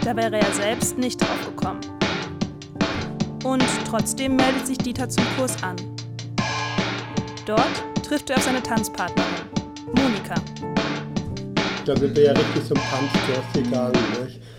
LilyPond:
\new DrumStaff \with { instrumentName = "Drums" } \drummode { \time 4/4 \tempo 4 = 151 <hh bd>8 hh8 <hh bd sn>8 hh16 sn16 <hh bd>8 hh8 <hh bd sn>8 hh8 | <hh bd>8 hh8 <hh bd sn>8 hh8 <hh bd>8 hh8 <hh bd sn>8 hh8 | <hh bd>8 hh8 <hh bd sn>8 hh8 <hh bd>8 hh8 <hh bd sn>8 hh8 | <hh bd>8 hh8 <hh bd sn>8 hh16 sn16 hh8 hh8 hh8 hh8 |
<cymc hh bd>8 hh8 <hh bd sn>8 hh8 <hh bd>16 hh16 hh8 <hh bd sn>8 hh8 | <hh bd>8 hh8 <hh bd sn>16 hh16 hh8 <hh bd>8 hh16 hh16 <hh bd sn>8 hh8 | <hh bd>8 hh8 <hh bd sn>8 hh8 <hh bd>16 hh16 hh8 <hh bd sn>8 hh8 | <hh bd>8 hh8 <hh bd sn>16 hh16 hh8 <hh bd>8 hh16 hh16 <hh bd sn>8 hh8 |
<cymc bd>8 hh8 <hh bd sn>8 hh8 <hh bd>16 hh16 hh8 <hh bd sn>8 hh8 | }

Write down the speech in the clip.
Da wäre er selbst nicht drauf gekommen. Und trotzdem meldet sich Dieter zum Kurs an. Dort trifft er auf seine Tanzpartnerin, Monika. Da sind wir ja richtig zum Tanzkurs gegangen. Mhm. Nicht?